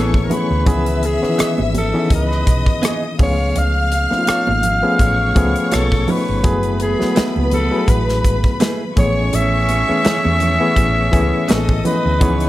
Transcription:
Already playing: fingered electric bass A1, reed electric piano E3 A3 B3 C#4 E4 G#4, clean electric guitar B3 E4 G#4 C#5, alto saxophone A4, string section C#5 C#6
0.14 kick
0.25 alto saxophone A#4
0.30 reed electric piano E3 A3 B3 C#4 G#4, alto saxophone B4, closed hi-hat, muted conga, low conga
0.51 fingered electric bass D2
0.66 fingered electric bass C#2, reed electric piano D#3 E3 B3 C#4 G#4, string section E5 E6, kick, closed hi-hat, muted conga, low conga
0.86 closed hi-hat
1.03 alto saxophone G#4, closed hi-hat, muted conga
1.22 reed electric piano D#3 B3 C#4 B4, cross-stick
1.29 reed electric piano E3
1.38 clean electric guitar B3 E4 G#4 D#5, muted fingered electric bass stroke, cross-stick, closed hi-hat, muted conga
1.58 fingered electric bass G#1, high conga
1.74 alto saxophone A4, closed hi-hat, muted conga, high conga, low conga
1.94 reed electric piano E3 B3 C#4 D#4 G#4
2.10 fingered electric bass C#2, string section D#5 D#6, kick, closed hi-hat, muted conga
2.15 alto saxophone B4
2.32 cross-stick
2.47 fingered electric bass B1, kick, closed hi-hat
2.66 kick
2.82 clean electric guitar B3 E4 G#4 D#5, cross-stick, closed hi-hat, muted conga, high conga
3.18 fingered electric bass C#2, reed electric piano F3 A3 B3 C#4 G#4, string section F5 F6, kick, open hi-hat, muted conga, low conga
3.23 alto saxophone C#5
3.55 fingered electric bass C#2, alto saxophone F5, closed hi-hat, muted conga, low conga
3.92 closed hi-hat, muted conga
4.10 reed electric piano F3 A3 B3 C#4 D#4, muted fingered electric bass stroke, cross-stick, high conga
4.18 reed electric piano F4
4.27 clean electric guitar B3 F4 A4 C#5, muted fingered electric bass stroke, cross-stick, closed hi-hat, muted conga
4.47 fingered electric bass G#1, high conga
4.63 closed hi-hat, muted conga, low conga
4.82 reed electric piano F3 A3 B3 C#4 G#4
4.99 fingered electric bass A1, string section C#5 C#6, kick, closed hi-hat, muted conga
5.36 fingered electric bass C#2, reed electric piano F3 A3 B3 C#4 G#4, kick, closed hi-hat
5.56 closed hi-hat
5.72 fingered electric bass B1, clean electric guitar B3 F4 A4 C#5, alto saxophone A4, cross-stick, closed hi-hat, muted conga, high conga
5.92 kick
6.08 reed electric piano F3 A3 B3 C#4 D#4, alto saxophone B4, open hi-hat, muted conga, low conga
6.29 fingered electric bass G1
6.43 fingered electric bass F#1, trombone section E3 A3 B3, reed electric piano F#3 A3 B3 E4 G#4, string section B4 B5, kick, closed hi-hat, muted conga, low conga
6.63 closed hi-hat
6.80 alto saxophone G#4, closed hi-hat, muted conga
6.99 reed electric piano F#3 A3 B3 E4 B4, muted fingered electric bass stroke, snare
7.16 clean electric guitar A3 E4 G#4 B4, muted fingered electric bass stroke, snare, closed hi-hat, muted conga
7.36 fingered electric bass C#2, high conga
7.51 alto saxophone A4, closed hi-hat, muted conga, high conga, low conga
7.71 reed electric piano F#3 A3 B3 E4 G#4
7.88 fingered electric bass A1, alto saxophone B4, kick, closed hi-hat
8.09 snare
8.24 fingered electric bass G#1, kick, closed hi-hat
8.44 kick
8.60 clean electric guitar A3 E4 G#4 B4, snare, closed hi-hat, muted conga, high conga
8.96 fingered electric bass A1, reed electric piano E3 A3 B3 C#4 G#4, trombone section E3 A3 C#4, string section C#5 C#6, alto saxophone C#5, kick, closed hi-hat, muted conga, low conga
9.33 fingered electric bass A1, alto saxophone E5, closed hi-hat, muted conga, low conga
9.69 closed hi-hat, muted conga
9.88 reed electric piano E3 A3 B3 C#4 G#4, muted fingered electric bass stroke
10.04 clean electric guitar B3 E4 G#4 C#5, muted fingered electric bass stroke, snare, closed hi-hat, muted conga
10.25 fingered electric bass E2, high conga
10.40 closed hi-hat, muted conga, low conga
10.60 reed electric piano E3 A3 B3 C#4 G#4
10.76 fingered electric bass A1, kick, closed hi-hat, muted conga
11.12 fingered electric bass C#2, reed electric piano E3 A3 B3 C#4 G#4, kick, closed hi-hat
11.48 fingered electric bass A1, clean electric guitar B3 E4 G#4 C#5, alto saxophone A4, string section D#5 D#6, snare, closed hi-hat, high conga
11.69 kick
11.84 reed electric piano E3 A3 B3 C#4 E4, alto saxophone B4, closed hi-hat, low conga
12.06 fingered electric bass D2
12.20 fingered electric bass C#2, reed electric piano E3 B3 C#4 D#4 G#4, trombone section E3 B3 D#4, string section C#5 C#6, kick, closed hi-hat, low conga
12.40 closed hi-hat

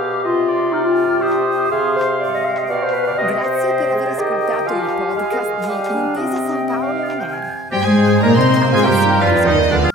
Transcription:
Already playing: bassoon B2, clarinet G4, oboe F5, flute D6
0.23 bassoon C3, clarinet F4, oboe D#5, flute C6
0.48 oboe D5
0.72 clarinet D#4, flute F6
0.85 clarinet F4
1.21 clarinet G4, oboe C5, flute D#6
1.71 bassoon C3, clarinet G#4, oboe F5, flute C6
1.96 clarinet C5
2.20 clarinet D5
2.34 clarinet D#5
2.44 clarinet F5
2.58 clarinet D#5
2.69 bassoon B2, clarinet D5, oboe F5, flute G5
2.83 clarinet C5
2.93 clarinet B4
3.07 clarinet D5
3.18 bassoon C3, clarinet D#5, oboe D#5, flute G5
3.43 clarinet C5
3.94 clarinet G#4
4.17 bassoon D#3, clarinet G4, oboe D#5, flute G5
4.66 bassoon F3, clarinet F4, oboe F5, flute G#5
4.80 clarinet G4
5.16 bassoon G#3, clarinet G#4, oboe F5, flute G#5
5.32 clarinet A#4
5.42 clarinet G#4
5.67 bassoon G3, clarinet G4, oboe F5, flute G#5
5.94 clarinet D4
6.17 bassoon C3, clarinet C4, oboe D#5, flute G5
6.69 oboe D#5
6.82 oboe F5
7.20 oboe G5
7.33 oboe G#5
7.71 double bass section G2, viola section G3, cello section G3, french horn section G3, oboe G4, violin section G4 G5, flute C5
7.83 double bass section G#2, viola section G#3, cello section G#3, french horn section G#3, oboe G#4, violin section G#4 G#5, flute C5
8.20 double bass section A#2, viola section A#3, cello section A#3, french horn section A#3, bassoon D#4, violin section A#4 A#5, oboe A#4, flute D5
8.33 double bass section C3, viola section C4, cello section C4, french horn section C4, violin section C5 C6, oboe C5, flute D#5
8.70 double bass section G#2, cello section G#3, viola section G#3, french horn section G#3, bassoon F4, violin section G#4 G#5, flute C5
8.74 oboe G#4
8.83 double bass section G2, french horn section G3, cello section G3, viola section G3, violin section G4 G5, oboe G4, flute A#4
9.20 double bass section F2, viola section F3, cello section F3, french horn section F3, bassoon D4, violin section F4 F5, oboe F4, flute B4
9.45 double bass section D#2, viola section D#3, cello section D#3, french horn section D#3, oboe D#4, violin section D#4 D#5, flute G4
9.70 double bass section D2, viola section D3, cello section D3, french horn section D3, bassoon B3, oboe D4, violin section D4 D5, flute F4
9.82 double bass section F2, cello section F3, viola section F3, french horn section F3, oboe F4, violin section F4 F5, flute G#4

